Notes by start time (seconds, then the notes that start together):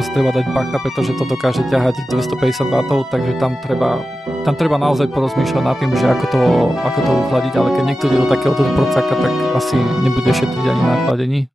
Already playing: E2 E3 G3 B3 F#4 G5 B5
0.46 B1 B2 E3 G3 B3 F#4 D6
0.76 B5
0.90 A#5
0.99 F#2 E3 F#3 A#3 C#4 F#4 C#6
1.44 F#5
1.54 C#2 C#3 E3 A#3 C#4 F#4 G#5 A#5
1.83 A#5
1.97 F#5
2.08 B1 B2 D#3 F#3 B3 F#4 D#5 B5
2.38 F#5
2.63 F#1 F#2 D#3 F#3 B3 F#4
2.92 E5
3.17 E2 E3 G3 B3 G4 A5
3.71 B1 B2 E3 G3 B3 G4 G5
4.26 E2 E3 G3 B3 G4 B5
4.54 A5
4.81 B1 B2 E3 G3 B3 G4 G5
5.09 G4 B4 G5
5.25 E4 A4
5.37 E2 D3 E3 G3 B3 D4 E4 D5
5.80 D4 F#4
5.92 B1 B2 D3 G3 B3 D4 E4 G4
6.21 G4 B4
6.46 E2 C#3 E3 G3 A3 C#4 E4 G4 A4 E5
6.50 E4
6.75 E4 G4
7.00 E2 C#3 E3 G3 A3 C#4 E4 G4
7.30 E4 G4
7.54 F#2 C#3 F#3 A#3 C#4 F#4 F#5
7.84 C#4 F4
7.98 D#4 F#4
8.09 C#2 C#3 F#3 A#3 C#4 F#4
8.63 F#2 D#3 F#3 B3 D#4 F#4 D#5
9.17 F#2 D#3 F#3 B3 D#4 F#4 D#5
9.45 B4
9.72 G1 G2 E3 G3 B3 E4 G4 F#5
10.26 G1 G2 E3 G3 B3 E4 G4
10.56 F#4 A4
10.79 A1 A2 E3 A3 C4 E4 A4 B4 E5